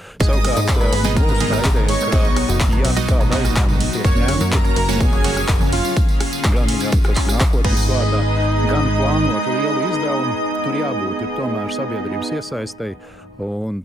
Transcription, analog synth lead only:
0.21 D#5
0.69 B4
1.17 A#4
1.89 C#5
4.05 C#5
4.52 A#4
5.00 G#4
5.73 F4
7.65 D#4

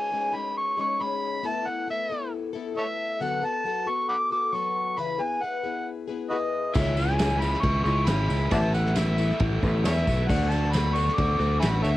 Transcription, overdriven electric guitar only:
6.74 C#3 E3 G#3 C#4 E4
6.96 G#3 C#4 E4
7.19 E3 G#3 C#4 E4
7.40 C#3 E3 G#3 C#4 E4
7.63 E3 G#3 C#4 E4
7.86 G#3 C#4 E4
8.07 C#3 E3 G#3 C#4 E4
8.29 G#3 C#4 E4
8.52 A2 E3 A3 B3 E4
8.74 A3 B3 E4
8.96 E3 A3 B3 E4
9.18 A2 E3 A3 B3 E4
9.40 E3 A3 B3 E4
9.63 A3 B3 E4
9.84 A2 E3 A3 B3 E4
10.06 A3 B3 E4
10.29 D3 A3 D4 F#4
10.50 A3 D4 F#4
10.73 D3 A3 D4 F#4
10.96 D3 A3 D4 F#4
11.17 D3 A3 D4 F#4
11.39 A3 D4 F#4
11.60 D3 A3 D4 F#4
11.83 A3 D4 F#4

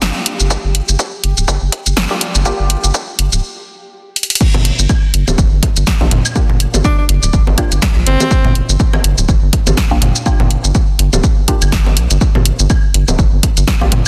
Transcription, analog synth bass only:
0.40 G1
0.64 G1
0.89 G1
1.24 G1
1.37 D1
1.48 G1
1.62 G1
1.86 G1
2.35 G1
2.59 G1
2.84 G1
3.19 G1
3.33 D1
4.55 G1
4.79 G1
5.14 G1
5.28 D1
5.38 G1
5.52 G1
5.77 G1
6.01 A#1
6.11 G1
6.50 G1
6.74 G1
7.09 G1
7.23 D1
7.33 G1
7.47 G1
7.72 G1
7.96 A#1
8.07 G1
8.45 G1
8.69 G1
9.04 G1
9.18 D1
9.29 G1
9.42 G1
9.67 G1
9.91 A#1
10.02 G1
10.40 G1
10.64 G1
10.99 G1
11.13 D1
11.62 G1
11.97 A#1
12.11 G1
12.35 G1
12.59 G1
12.94 G1
13.08 D1
13.19 G1
13.32 G1
13.57 G1
13.81 A#1
13.92 G1

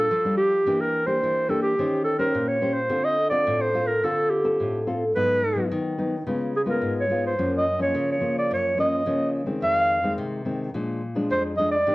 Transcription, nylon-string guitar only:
0.11 F3
0.25 G3 D4 F4
0.67 E3 A#3 D4 G4
1.07 A#3 D4 G4
1.23 E3
1.49 A#3 D4 G4
1.79 D#3 C#4 G4 C5
2.19 C#4 G4 C5
2.35 A#2
2.61 C#4 G4 C5
2.89 D3 C4 F4 A4
3.31 C4 F4 A4
3.47 A2
3.74 C4 F4 A4
4.04 D3 C4 F4 A4
4.44 C4 F4 A4
4.60 A2
4.87 C4 F4 A4
5.16 G#2 F#3 B3 D#4
5.56 F#3 B3 D#4
5.71 D#3
5.98 F#3 B3 D#4
6.27 C#3 G#3 B3 F4
6.66 G#3 B3 F4
6.82 G#2
7.10 G#3 B3 F4
7.39 F#2 F3 A#3 C#4
7.79 F3 A#3 C#4
7.95 C#3
8.21 F3 A#3 C#4
8.51 F#2
8.77 F3 A#3 C#4
9.06 C#3 F3 A#3 C#4
9.46 D#3 G#3 C4
9.62 F2
10.03 D#3 G#3 C4
10.18 C3
10.45 D#3 G#3 C4
10.74 A#2 F3 G#3 D4
11.15 F3 G#3 D4
11.30 F2
11.58 F3 G#3 D4
11.87 D#3 A#3 D4 G4

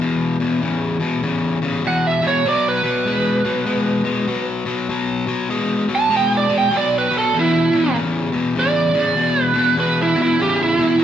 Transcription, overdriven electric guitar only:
0.01 E2 B2
0.40 E2 B2
0.62 E2 C#3
1.00 E2 B2
1.23 E2 C#3
1.62 E2 C#3
1.84 E2 B2
2.22 E2 B2
2.45 B2 F#3
2.83 B2 F#3
3.06 B2 G#3
3.45 B2 F#3
3.66 B2 G#3
4.04 B2 G#3
4.28 B2 F#3
4.65 B2 F#3
4.89 B2 F#3
5.26 B2 F#3
5.50 B2 G#3
5.88 B2 F#3
6.10 B2 G#3
6.49 B2 G#3
6.71 B2 F#3
7.11 B2 F#3
7.34 E2 B2
7.72 E2 B2
7.94 E2 C#3
8.32 E2 B2
8.55 E2 C#3
8.94 E2 C#3
9.16 E2 B2
9.54 E2 B2
9.76 E2 B2
10.15 E2 B2
10.39 E2 C#3
10.77 E2 B2
10.99 B2 F#3

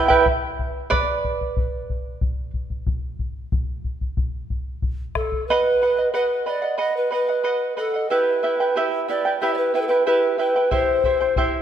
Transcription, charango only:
0.08 E4 B4 G5
0.90 B4 D5
5.50 B4 D#5 F#5
5.82 B4 D#5 F#5
5.97 D#5 F#5
6.14 B4 D#5 F#5
6.46 B4 D#5 F#5
6.62 D#5 F#5
6.78 B4 D#5 F#5
7.11 B4 D#5 F#5
7.28 D#5 F#5
7.43 B4 D#5 F#5
7.77 B4 D#5 F#5
7.94 D#5 F#5
8.10 E4 G4 B4 E5 G5
8.43 E4 B4 E5 G5
8.60 E4 B4 G5
8.76 E4 G4 B4 E5 G5
9.08 E4 B4 E5 G5
9.25 E4 B4 G5
9.42 E4 G4 B4 E5 G5
9.74 E4 B4 E5 G5
9.89 E4 B4 G5
10.07 E4 G4 B4 E5 G5
10.38 E4 B4 E5 G5
10.56 E4 B4 G5
10.71 E4 G4 C5 E5 G5
11.05 E4 C5 E5 G5
11.20 E4 C5 G5
11.37 E4 G4 C5 E5 G5

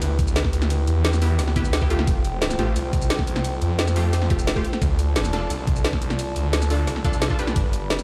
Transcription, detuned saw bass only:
0.02 D2
0.53 D2
0.87 E2
1.39 D2
1.90 D2
2.07 F1
2.59 A1
2.76 C2
3.27 C2
3.62 F2
4.13 F2
4.30 F1
4.82 D2
5.33 F1
5.50 C2
6.02 C2
6.36 D2
6.87 C2
7.39 C2
7.56 G1

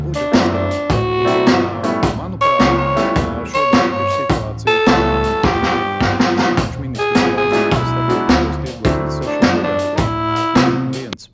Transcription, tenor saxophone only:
0.16 D4
0.54 D4
0.91 F#4
2.41 C#5
2.78 C#5
3.54 C#5
3.89 C5 C#5
4.67 A4
5.45 G4
6.99 G#4
7.37 G#4
7.76 E4
9.27 D4
9.63 D4
9.96 D#4
10.00 E4

